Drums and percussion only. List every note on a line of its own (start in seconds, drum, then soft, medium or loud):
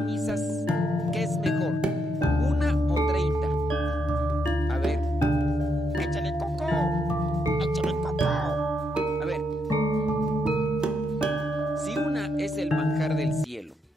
0.29 kendang slap soft
0.29 kendang low medium
0.50 kendang slap soft
0.69 kendang low medium
1.08 kendang slap soft
1.08 kendang low soft
1.46 kendang slap soft
1.46 kendang high soft
1.46 kendang low medium
1.65 kendang slap soft
1.84 kendang slap soft
1.84 kendang high medium
1.84 kendang low medium
2.04 kendang slap soft
2.23 kendang high soft
2.23 kendang low medium
2.43 kendang slap soft
2.97 kendang high soft
3.17 kendang slap soft
3.54 kendang slap soft
4.09 kendang low soft
4.30 kendang slap soft
4.48 kendang low medium
4.67 kendang slap soft
4.84 kendang high medium
5.03 kendang slap soft
5.22 kendang high medium
5.22 kendang low medium
5.41 kendang slap soft
5.97 kendang high medium
6.54 kendang slap soft
7.10 kendang low medium
7.28 kendang slap soft
7.47 kendang low medium
7.65 kendang slap soft
7.84 kendang high medium
8.03 kendang slap soft
8.21 kendang high medium
8.21 kendang low loud
8.40 kendang slap soft
8.97 kendang high medium
9.16 kendang slap soft
9.53 kendang slap soft
10.08 kendang low soft
10.28 kendang slap soft
10.46 kendang low medium
10.66 kendang slap soft
10.83 kendang high medium
11.04 kendang slap soft
11.23 kendang high soft
11.23 kendang low medium
11.40 kendang slap soft
11.77 kendang slap soft
11.96 kendang high medium
12.15 kendang slap soft
12.53 kendang slap soft
12.91 kendang slap soft
13.27 kendang low soft